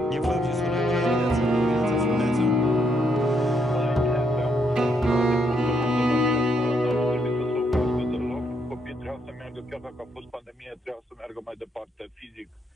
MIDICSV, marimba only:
0, 0, Header, 1, 2, 480
1, 0, Start_track
1, 0, Tempo, 533808
1, 211, Time_signature, 7, 2, 24, 8
1, 9264, End_track
2, 0, Start_track
2, 0, Title_t, "Marimba"
2, 0, Program_c, 0, 12
2, 0, Note_on_c, 0, 66, 69
2, 187, Note_off_c, 0, 66, 0
2, 215, Note_on_c, 0, 78, 89
2, 637, Note_off_c, 0, 78, 0
2, 695, Note_on_c, 0, 68, 78
2, 904, Note_off_c, 0, 68, 0
2, 927, Note_on_c, 0, 66, 77
2, 1139, Note_off_c, 0, 66, 0
2, 1168, Note_on_c, 0, 65, 80
2, 1590, Note_off_c, 0, 65, 0
2, 1647, Note_on_c, 0, 63, 74
2, 1856, Note_off_c, 0, 63, 0
2, 1886, Note_on_c, 0, 59, 77
2, 2095, Note_off_c, 0, 59, 0
2, 2121, Note_on_c, 0, 63, 86
2, 2333, Note_off_c, 0, 63, 0
2, 2362, Note_on_c, 0, 66, 76
2, 2785, Note_off_c, 0, 66, 0
2, 2840, Note_on_c, 0, 68, 75
2, 3052, Note_off_c, 0, 68, 0
2, 3078, Note_on_c, 0, 66, 74
2, 3291, Note_off_c, 0, 66, 0
2, 3319, Note_on_c, 0, 66, 80
2, 3531, Note_off_c, 0, 66, 0
2, 3556, Note_on_c, 0, 66, 93
2, 3981, Note_off_c, 0, 66, 0
2, 4036, Note_on_c, 0, 68, 81
2, 4248, Note_off_c, 0, 68, 0
2, 4270, Note_on_c, 0, 66, 76
2, 4485, Note_off_c, 0, 66, 0
2, 4516, Note_on_c, 0, 65, 85
2, 4941, Note_off_c, 0, 65, 0
2, 5000, Note_on_c, 0, 63, 70
2, 5211, Note_off_c, 0, 63, 0
2, 5239, Note_on_c, 0, 59, 80
2, 5452, Note_off_c, 0, 59, 0
2, 5482, Note_on_c, 0, 63, 87
2, 5696, Note_off_c, 0, 63, 0
2, 5725, Note_on_c, 0, 66, 72
2, 6158, Note_off_c, 0, 66, 0
2, 6213, Note_on_c, 0, 68, 72
2, 6432, Note_off_c, 0, 68, 0
2, 6460, Note_on_c, 0, 66, 76
2, 6678, Note_off_c, 0, 66, 0
2, 6706, Note_on_c, 0, 66, 83
2, 6922, Note_off_c, 0, 66, 0
2, 6950, Note_on_c, 0, 59, 72
2, 7174, Note_off_c, 0, 59, 0
2, 9264, End_track
0, 0, End_of_file